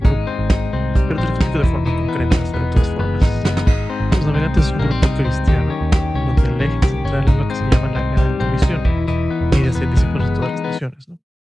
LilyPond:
<<
  \new Staff \with { instrumentName = "Clean electric guitar" } { \time 4/4 \key aes \major \tempo 4 = 133 <aes, ees'>8 c'8 ees'8 c'8 g8 c'8 ees'8 e8 | <e dis'>8 b8 dis'8 b8 gis8 b8 dis'8 b8 | <aes, ees'>8 c'8 ees'8 c'8 g8 bes16 c'16 ees'8 c'8 | <ees g'>8 des'8 g'8 des'8 bes8 des'8 g'8 des'8 |
<aes, ees'>8 c'8 ees'8 c'8 g8 c'8 ees'8 e8 | <e dis'>8 b8 des'16 dis'16 b8 gis8 b8 dis'8 b8 | }
  \new Staff \with { instrumentName = "Picked electric bass" } { \clef bass \time 4/4 \key aes \major aes,,8 r16 aes,,8. c,4 bes,,8 c,8 e,,8 | e,,8 r16 e,,8. e,,4 ges,,8 gis,,8 ges,,8 | aes,,8 r16 aes,,8. c,4 bes,,8 c,8 des,8 | ees,8 r16 ees,8. des,4 bes,,8 c,8 g,,8 |
aes,,8 r16 aes,,8. c,4 bes,,8 c,8 e,,8 | e,,8 r16 e,,8. e,,4 ges,,8 r4 | }
  \new DrumStaff \with { instrumentName = "Drums" } \drummode { \time 4/4 <hh bd>4 <hh bd sn>4 <hh bd>4 <hh bd sn>8 bd8 | hh4 <hh bd sn>4 <hh bd>4 <bd sn>8 sn16 sn16 | <cymc bd>4 <hh bd sn>4 <hh bd>4 <hh bd sn>4 | <hh bd>4 <hh bd sn>4 <hh bd>4 <hh bd sn>4 |
<hh bd>4 <hh bd sn>4 <hh bd>4 <hh bd sn>8 bd8 | hh4 <hh bd sn>4 <hh bd>4 r4 | }
>>